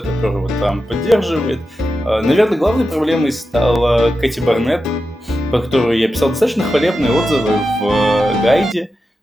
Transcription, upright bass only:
X:1
M:4/4
L:1/8
Q:"Swing" 1/4=138
K:Am
V:1 name="Upright bass" clef=bass
B,,,4 E,,4 | D,,4 E,,4 | B,,,4 E,,4 | D,,4 E,,4 |
A,,,4 E,,,4 |]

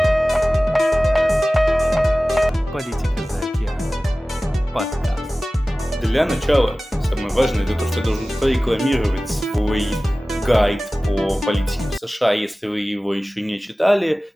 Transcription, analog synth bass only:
X:1
M:4/4
L:1/16
Q:1/4=120
K:Em
V:1 name="Analog synth bass" clef=bass
E,,,3 E,,,3 z E,,,3 E,,, z2 E,,,3 | E,,,3 E,,,3 z E,,,3 E,,, z2 E,,,3 | E,,,3 E,,,3 z E,,,3 E,,, z2 E,,,3 | E,,,3 E,,,3 z E,,,3 D,,,3 E,,3 |
E,,,3 E,,,3 z E,,,3 E,,, z2 E,,,3 | E,,,3 E,,,3 z E,,,3 E,,, z2 E,,,3 |]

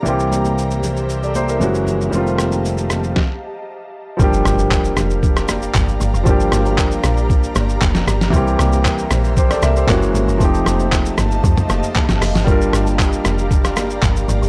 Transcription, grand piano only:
X:1
M:4/4
L:1/16
Q:1/4=116
K:Gm
V:1 name="Grand piano"
z8 z [Ad] [Gc] [=EB]2 z3 | z16 | z16 | z16 |
z8 [Gc] [Ad] [B=e] [Gc]2 z3 | z16 | z16 |]
V:2 name="Grand piano"
[=E,G,B,CG]12 [E,^G,^A,^C^F]4 | [E,G,_A,=A,CF]8 z8 | [F,G,B,DG]16 | [F,G,B,DG]16 |
[=E,G,B,CG]12 [E,^G,^A,^C^F]4 | [F,A,CEG]16 | [G,B,DFB]16 |]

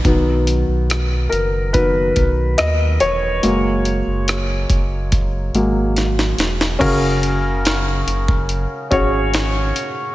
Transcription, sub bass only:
X:1
M:4/4
L:1/16
Q:1/4=71
K:F#mix
V:1 name="Sub bass" clef=bass
B,,,3 B,,,3 F,,,4 B,,,2 D,,2 E,,,2 | F,,,3 F,,,3 F,,,4 G,,,4 E,,,2 | F,,,6 F,,,3 z G,,,4 z2 |]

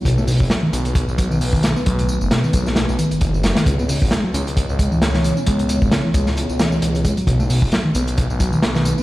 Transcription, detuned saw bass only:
X:1
M:4/4
L:1/16
Q:"Swing 16ths" 1/4=133
K:Bmix
V:1 name="Detuned saw bass" clef=bass
B,,,3 F,,, z2 B,,,3 B,,,3 B,,,3 z | B,,,3 F,,, z2 B,,,3 B,,, z F,,, F,,,3 z | C,,3 G,,, z2 C,,3 C,,3 C,,3 z | C,,3 G,,, z2 C,,3 C,,3 C,,3 z |
B,,,3 F,,, z2 B,,,3 B,,,3 B,,,3 z |]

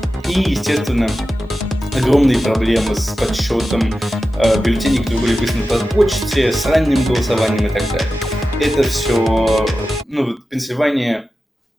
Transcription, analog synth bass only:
X:1
M:4/4
L:1/16
Q:1/4=143
K:G#
V:1 name="Analog synth bass" clef=bass
z B,,, B,,, B,,, z G,, G,, G,, z G,,, G,,, G,,, z G,,, G,,, G,,, | z G,,, G,,, G,,, z G,,, G,,, G,, z G,,, G,,, G,,, z G,, G,,, G,,, | z B,,, B,,, B,,, z G,, G,, G,, z G,,, G,,, G,,, z ^F,,, F,,, F,,, | z G,,, G,,, G,,, z G,,, G,,, G,, z G,,, G,,, G,,, z G,, G,,, G,,, |
z B,,, B,,, B,,, z G,, G,, G,, z G,,, G,,, G,,, z G,,, G,,, G,,, | z G,,, G,,, G,,, z G,,, G,,, G,, z G,,, G,,, G,,, z G,, G,,, G,,, |]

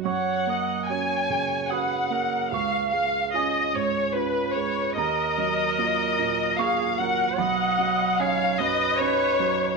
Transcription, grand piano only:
X:1
M:3/4
L:1/8
Q:1/4=74
K:F#
V:1 name="Grand piano"
c'4 d'2 | c'2 g3 z | a4 c'2 | b2 g3 z |]
V:2 name="Grand piano"
F,, A, [CF] C, [CF] A, | C,, G, [CE] G,, [CE] G, | D,, F, [A,E] A,, [A,E] F, | B,,, F, [CD] F,, [CD] F, |]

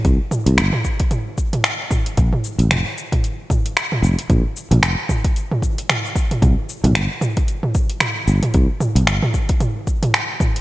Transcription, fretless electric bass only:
X:1
M:4/4
L:1/16
Q:"Swing 16ths" 1/4=113
K:Bbmix
V:1 name="Fretless electric bass" clef=bass
C,, z2 C,, G,,, z8 z3 | B,,, z2 B,,, F,,, z8 z F,,, z | B,,, z2 B,,, F,,, z8 z3 | C,, z2 C,, G,,, z8 z G,,, z |
C,, z2 C,, G,,, z8 z3 |]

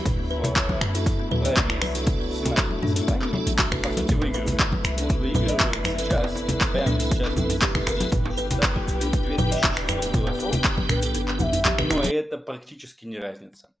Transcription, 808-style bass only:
X:1
M:4/4
L:1/16
Q:1/4=119
K:Ador
V:1 name="808-style bass" clef=bass
D,,4- D,, z F,,3 z D,, z C,,4- | C,,4- C,, z F,, z4 A,,,4 C,, | A,,,4- A,,, z C,,3 z A,,, z G,,,4- | G,,,4- G,,, z C,,2 A,,,4- A,,, z G,,, z |
G,,,4- G,,, z B,,,3 z G,,, z D,,,4- | D,,,4- D,,, z B,,,2 G,,,4 A,,, z D,,, z |]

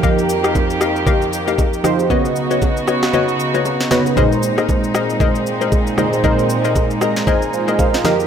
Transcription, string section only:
X:1
M:4/4
L:1/8
Q:"Swing 16ths" 1/4=116
K:Bbm
V:1 name="String section"
[F,,E,B,=G]8 | [D,_CEG]8 | [B,,A,C]8- | [B,,A,C]6- [B,,A,C] [F,,E,B,=G] |]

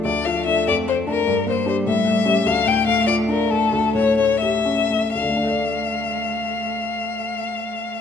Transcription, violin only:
X:1
M:6/8
L:1/8
Q:3/8=90
K:Dm
V:1 name="Violin"
d f e d c B- | B c c e3 | f g f d B A- | A ^c c e3 |
f6- | f6 |]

